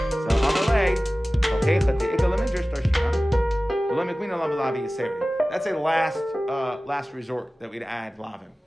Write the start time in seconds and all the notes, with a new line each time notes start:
Already playing: D#3 D#4 G4 A#4 C5 D6
0.02 F1
0.11 A#4, closed hi-hat
0.30 D#1 G4, kick, snare, closed hi-hat
0.36 snare
0.43 snare
0.49 C6, snare, closed hi-hat
0.55 snare, closed hi-hat
0.62 snare
0.68 G1 G4, kick, closed hi-hat
0.87 A#4, closed hi-hat
0.96 closed hi-hat
1.05 closed hi-hat
1.15 A#1
1.25 closed hi-hat
1.34 G1, kick
1.43 A4, clap, closed hi-hat
1.62 G2 G4, closed hi-hat
1.81 G1, kick, closed hi-hat
2.00 A4, closed hi-hat
2.18 G1 A#4, kick, closed hi-hat
2.37 C5, closed hi-hat
2.47 closed hi-hat
2.56 A#1, closed hi-hat
2.75 closed hi-hat
2.85 D2, kick
2.94 A#4, clap, closed hi-hat
3.13 G4, closed hi-hat
3.32 G1 A#4, kick, closed hi-hat
3.51 closed hi-hat
3.70 G4
3.89 A#4
4.45 A4
4.64 G4
5.02 A#4
5.21 C5
5.40 D5
5.96 C5
6.15 A4
6.34 G4